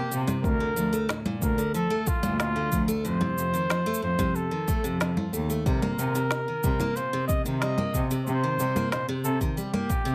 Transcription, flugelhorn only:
Already playing: G4
0.43 A#4
1.42 A#4
1.75 A4
2.08 F4
2.40 F4
3.05 C5
4.03 C5
4.35 A4
5.66 A#4
6.96 C5
7.28 D#5
7.61 D#5
8.25 C5
8.91 C5
9.24 A4
9.57 G4

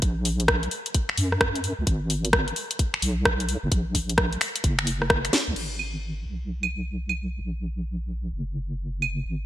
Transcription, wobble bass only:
0.02 A#1
1.18 F#2
1.79 C#2
1.87 G#1
3.02 B1
3.63 F#1
3.72 A#1
4.64 F#1
5.48 C#2
5.56 G#1
6.26 B1
7.41 A#1
8.33 F#1
9.25 G#1

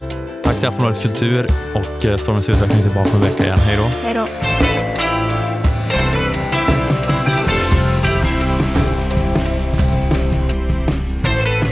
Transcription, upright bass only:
Already playing: C2
0.45 G2
1.14 C3
1.49 D2
2.52 A1
3.23 D3
3.57 D2
4.61 A1
5.65 E2
6.68 B1
7.72 C2
8.76 G2
9.79 C2

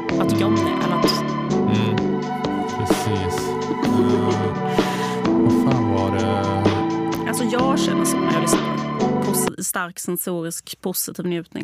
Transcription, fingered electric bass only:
0.81 D2
1.50 G1
1.98 G2
2.45 G2
2.68 G1
4.56 B1
5.25 A1
5.72 A2
6.19 A2
6.43 A1
8.31 D2
9.00 G1

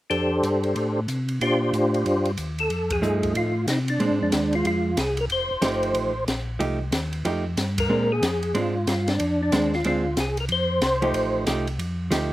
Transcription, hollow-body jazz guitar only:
3.02 F3 A3 D#4
4.00 G#3 C4 D4
5.62 F3 A3 D#4 G4
6.59 F3 A3 D#4 G4
7.25 F3 A3 D#4 G4
7.89 G#3 C4 D4
8.55 G#3 C4 D4
9.53 G#3 C4 D4
9.85 G#3 C4 D4
11.02 F3 A3 D#4 G4
11.46 F3 A3 D#4 G4
12.11 F3 A3 D#4 G4

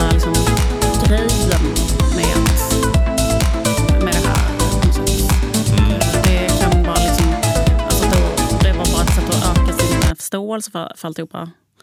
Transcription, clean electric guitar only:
Already playing: G#4
2.23 C5
2.94 E5
3.18 E5
3.65 D5
6.01 E5
6.72 F5
6.95 F5
7.43 E5
9.79 C5

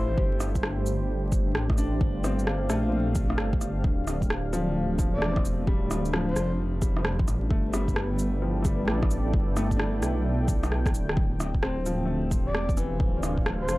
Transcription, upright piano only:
Already playing: E4 F4 A4 C5
0.17 G4
1.78 D4
2.24 C4
2.69 A3
2.89 C4
4.53 F3
4.98 F3
5.18 A3
5.32 C4
5.67 G3
6.13 F3
6.82 G3
7.50 A3
7.73 G3
7.93 B3
8.42 F3
8.62 G3 A3
8.75 B3
8.85 B3
8.98 D4
9.56 A3
9.77 D4
11.63 C4
11.86 F3
12.05 A3
12.77 E3

